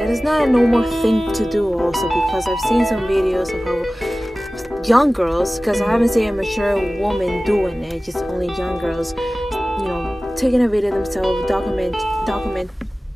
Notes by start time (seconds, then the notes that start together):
0.06 D5
0.23 B4
0.40 B3 E4 G4 A4
0.56 B3 E4 G4
0.73 E4
0.91 E4
1.26 B3 E4 G4
1.78 B3 E4 G4
1.94 B3 E4 G4 B5
2.10 A5
2.29 G5
2.46 B5
2.63 B3 E4 A4 A5
2.80 E5
2.98 G4
3.15 B3 E4 G4
3.32 B3 E4 G4
3.49 A4
3.66 B4
3.84 B4
4.01 B3 E4 G4 A4
4.36 G4
4.52 B3 E4 F#4
4.70 B3 E4 G4
5.39 B3 E4 G4
5.73 B4
5.90 B3 E4 G4
6.07 B3 E4 G4
6.43 A4
6.76 B3 E4 G4
7.10 B4
7.28 B3 E4 F#4 A4
7.45 B3 E4 G4
8.14 B3 E4 G4
8.49 G4
8.67 B3 E4 G4
8.83 B3 E4 G4
9.18 B4
9.35 B4
9.52 B3 E4 G4 A4
9.86 G4
10.04 B3 E4 G4
10.22 B3 E4 G4
10.91 B3 E4 G4
11.24 B4
11.42 B3 E4 G4
11.59 B3 E4 G4
11.93 A4
12.27 B3 E4 G4